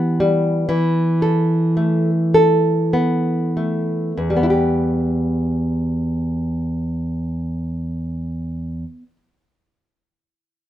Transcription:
nylon-string guitar
Already playing: E3 G3 B3 G4
0.20 G3
0.69 E3
1.22 A4
1.77 A3
2.34 A4
2.93 B3
3.57 A3
4.17 E2
4.30 G3
4.37 B3
4.43 E4
4.50 G4

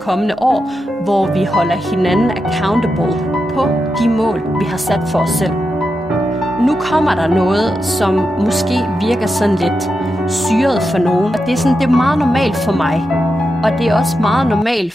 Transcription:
grand piano
Already playing: G#2 C5 F5 G#5
0.11 F5
0.50 C#4 G#5
0.88 C5
1.22 G1 D5
1.53 B5
1.84 F#4
2.05 D2
2.14 B5
2.45 E2 F#5
2.74 B5
2.84 D2
3.04 F#4
3.24 D4
3.34 B5
3.61 D2 D5
3.94 B5
4.23 F#4
4.45 D2
4.55 B5
4.87 E2 F#5
5.18 B5
5.28 D2
5.49 F#4
5.71 D4
5.81 B5
6.10 B1 D5
6.41 A5
6.70 F#4
6.90 F#2
7.01 A5
7.31 G2 F#5
7.58 A5
7.67 F#2
7.88 F#4
8.07 D4
8.17 A5
8.48 F#2 D5
8.76 A5
9.04 F#4
9.24 F#2
9.36 A5
9.62 G2 F#5
9.89 A5
10.00 F#2
10.18 F#4
10.37 D4
10.44 A5
10.75 A1 E5
11.06 G#5
11.36 C#5
11.56 E2
11.65 G#5
11.93 F#2 C#6
12.24 G#5
12.34 E2
12.54 C#5
12.73 C#4
12.84 G#5
13.10 E2 E5
13.39 G#5
13.67 C#5
13.86 E2
13.96 G#5
14.23 F#2 C#6
14.51 G#5

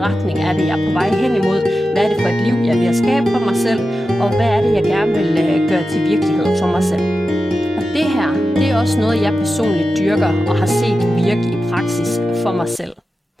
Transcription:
steel-string acoustic guitar
0.04 G2 D#4
0.35 D#3 D#4
0.58 D#4
0.90 A#3
1.00 G4
1.12 G4
1.43 A#4
1.65 G4
1.96 G#4
2.17 A#2 A#4
2.49 A#3
2.73 F4
3.03 G#4
3.26 G4
3.55 F4
3.77 C3 F4
4.08 A#2 G4
4.30 G#2 G#4
4.61 D#3
4.84 F4
5.14 D#4
5.37 F4
5.68 D#4
5.92 F4
6.22 G4
6.44 F#2 G#4
6.75 F#3
6.98 F4
7.28 D#4
7.51 F4
7.81 D#4
8.02 C#4
8.34 G#3
8.56 G2 D#4
8.87 D#3
9.09 D4
9.40 D#3
9.63 D#4
9.94 A#3
10.15 G2 F4
10.46 G#2 G4
10.68 A#2 G#4
10.99 F3 G4
11.23 F4
11.53 D4
11.77 D4
12.06 A#3

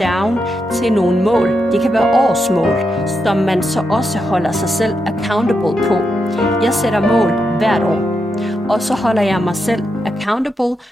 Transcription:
grand piano
0.04 F#2
0.36 C#3 A#4
0.70 A#3 F#4 C5
1.04 C#4
1.34 A#3 F#4 A#4 C#5
1.68 C#4
1.98 A#3 A#4 C#5 F5
2.33 C#4
2.63 G2 G4 C5 D#5
2.97 D#3
3.29 D#4
3.60 D#3
3.92 G2
4.22 D#4
4.54 G2
4.86 D#4
5.17 G#2
5.47 F3 G4
5.77 C4 F4 G#4
6.09 G#3
6.38 G2 F4 A#4
6.42 D4
6.74 D3
7.03 A#3 D5
7.08 F4 A#4
7.37 D3
7.65 G#2 C5
7.69 F4 G4
7.99 F3
8.32 G#3
8.65 C4
8.97 G#2
9.31 D#3
9.62 G#3
9.95 C4

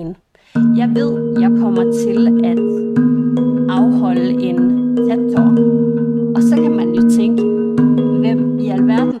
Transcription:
kalimba
0.55 D#3 A#3
0.96 A#4
1.36 A#3
1.76 A#4
2.17 A#3
2.57 G#4
2.96 D#3 B3
3.37 B4
3.77 B3
4.16 B4
4.57 B3
4.97 A#4
5.37 D#3 A#3
5.57 A#4
6.37 A#3
6.57 D#4 A#4
6.97 A#3
7.38 G#4
7.78 D#3 B3
7.98 B4
8.78 B3
8.98 D#4 B4

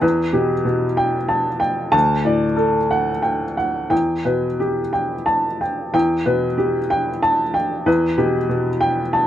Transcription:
upright piano
Already playing: G5
0.02 E2 B4
0.33 B2 G4
0.65 B2
0.97 G5
1.28 A5
1.60 G5
1.92 D2 A5
2.25 A2 D5
2.56 A4
2.91 F#5
3.22 G5
3.57 F#5
3.90 E2 G5
4.25 B2 B4
4.60 G4
4.93 G5
5.26 A5
5.61 G5
5.94 E2 G5
6.26 B2 B4
6.58 G4
6.90 G5
7.22 A5
7.54 G5
7.86 E2 B4
8.18 B2 G4
8.49 B2
8.81 G5
9.13 A5

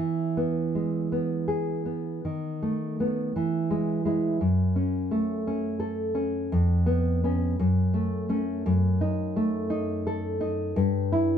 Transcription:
nylon-string guitar
Already playing: E3
0.37 B3
0.75 G#3
1.12 B3
1.48 G#4
1.86 B3
2.25 D#3
2.62 A3
3.00 A3 B3
3.36 E3
3.70 G#3
4.05 G#3 E4
4.41 F#2
4.76 C#4
5.11 A3
5.47 C#4
5.80 A4
6.15 C#4
6.52 F2
6.86 B3
7.24 B3 C#4
7.59 F#2
7.94 A3
8.29 A3 C#4
8.66 F#2
9.01 D#4
9.36 A3
9.70 D#4
10.07 A4
10.41 D#4
10.76 G2
11.12 E4

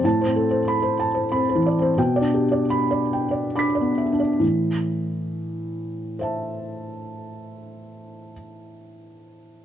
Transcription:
felt piano
0.04 A2 A5
0.21 C5
0.26 C4
0.36 A4
0.51 C5
0.68 B5
0.82 C5
0.99 A5
1.14 C5
1.32 C4 B5
1.49 C5
1.55 E3
1.66 D5
1.79 C4 C5
1.98 B2 G5
2.16 D5
2.21 D4
2.34 G4
2.52 D5
2.70 B5
2.91 D5
3.13 G5
3.31 D5
3.56 D4 B5 D6 B6
3.75 D5
3.81 B3
3.98 E5
4.12 D4
4.20 D5
4.40 A2 E3
6.19 C5 E5 A5

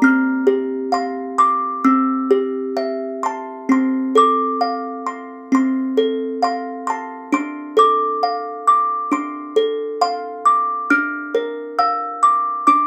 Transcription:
music box
0.02 C4 F6
0.47 G4
0.92 F5 C6
1.38 C6 D6
1.84 C4 E6
2.31 G4
2.77 E5
3.23 A5 C6
3.69 C4 C6
4.15 A4 D6
4.61 F5
5.07 C6
5.52 C4 C6
5.97 A4
6.42 F5 C6
6.87 A5 C6
7.32 D4 C6
7.77 A4 D6
8.23 F5
8.67 D6
9.12 D4 C6
9.56 A4
10.01 F5 C6
10.45 D6
10.90 D4 F6
11.35 A#4
11.79 F5 E6
12.23 D6
12.67 D4 D6

